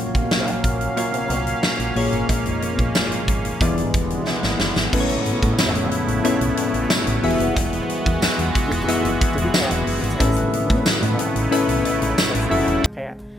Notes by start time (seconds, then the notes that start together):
Already playing: A#2 F#3 A#3 C#4 F4 F#4 C#5 F5
0.15 A#1, kick, closed hi-hat
0.31 snare, cowbell
0.48 closed hi-hat
0.64 A#1, kick, closed hi-hat
0.81 closed hi-hat
0.96 A#3 F4 F#4 C#5, closed hi-hat, cowbell
1.14 closed hi-hat
1.30 C2, closed hi-hat
1.47 closed hi-hat
1.63 snare, cowbell
1.79 A#1, closed hi-hat
1.96 A#1 A#2 G#3 A#3 F4 G#4 C#5, open hi-hat
2.12 G#1, closed hi-hat
2.29 A#1, kick, closed hi-hat, cowbell
2.46 closed hi-hat
2.62 closed hi-hat
2.79 A#1, kick, closed hi-hat
2.95 snare, tambourine, cowbell
3.12 closed hi-hat
3.28 G#1, kick, closed hi-hat
3.45 closed hi-hat
3.61 E1 D3 E3 G#3 B3 E4 G#4 D5, kick, closed hi-hat, cowbell
3.78 closed hi-hat
3.94 E1, kick, closed hi-hat
4.10 closed hi-hat
4.27 snare, cowbell
4.43 G#1, snare
4.60 F#1, snare
4.76 G#1, snare
4.93 A1 A2 C#3 A3 B3 C#4 E4 A4 B4, kick, crash, cowbell
5.00 C#5
5.09 closed hi-hat
5.26 closed hi-hat
5.42 A2, kick, closed hi-hat
5.58 snare, tambourine, cowbell
5.75 A2, closed hi-hat
5.91 closed hi-hat
6.08 A1, closed hi-hat
6.24 B3 C#4 E4 A4 C#5, closed hi-hat, cowbell
6.41 B1, closed hi-hat
6.57 closed hi-hat
6.74 A1, closed hi-hat
6.90 snare, tambourine, cowbell
7.07 A1, closed hi-hat
7.23 E1 E3 G#3 B3 E4 F#4 G#4 E5, open hi-hat
7.40 F#1, closed hi-hat
7.56 E1, kick, closed hi-hat, cowbell
7.73 closed hi-hat
7.90 closed hi-hat
8.06 E2, kick, closed hi-hat
8.22 E2, snare, tambourine, cowbell
8.39 E2, closed hi-hat
8.55 kick, closed hi-hat
8.72 E1, closed hi-hat
8.88 B3 E4 F#4 G#4 E5, closed hi-hat, cowbell
9.05 F#1, closed hi-hat
9.21 kick, closed hi-hat
9.38 E1, closed hi-hat
9.54 snare, tambourine, cowbell
9.71 E1, closed hi-hat
9.87 F#1, open hi-hat
10.03 G#1, closed hi-hat
10.19 A1 A2 C#3 A3 B3 C#4 E4 A4 B4 E5, kick, closed hi-hat, cowbell
10.36 closed hi-hat
10.53 closed hi-hat
10.70 A2, kick, closed hi-hat
10.86 A2, snare, tambourine, cowbell
11.02 A2, closed hi-hat
11.19 closed hi-hat
11.36 A1, closed hi-hat
11.51 C#4 E4 A4 B4 E5, closed hi-hat, cowbell
11.69 B1, closed hi-hat
11.85 closed hi-hat
12.02 A1, closed hi-hat
12.18 snare, tambourine, cowbell
12.35 A1, closed hi-hat
12.50 F#1 F#3 C#4 E4 F#4 A4 E5, open hi-hat
12.67 E1, closed hi-hat